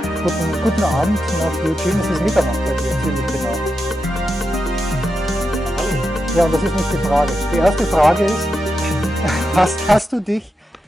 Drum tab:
HH |--o---o---o---o-|--o---o---o---o-|--o---o---o---o-|--o---o---o---o-|
SH |xx-xxx-xxx-xxx-x|xx-xxx-xxx-xxx-x|xx-xxx-xxx-xxx-x|xx-xxx-xxx-xxx-x|
SD |-r--r-r-r-r--r-r|-r-r--r-r-r-r--r|-r-r-r--r-r-r-r-|-r-r-r-r--r-r-r-|
T2 |-------o-------o|-------o--------|-------o-------o|-------o--------|
CG |-----------o----|-----------o----|-----------o----|---------o-o----|

HH |--o---o---o---o-|
SH |xx-xxx-xxx-xxx-x|
SD |-r--r-r-r-r--r-r|
T2 |-------o-------o|
CG |-----------o----|